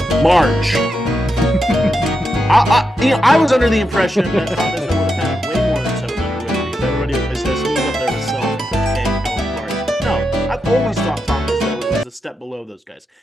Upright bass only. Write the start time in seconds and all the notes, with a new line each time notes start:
0.09 F#1
0.40 G#1
0.73 A#1
1.05 B1
1.69 F#1
2.33 G#1
2.97 A1
3.60 D2
4.24 A1
4.89 F#2
5.54 B1
6.17 E2
6.79 B1
7.45 D2
8.10 A1
8.71 G1
9.36 D2
10.00 E1
10.64 A1
11.28 D2
11.91 A1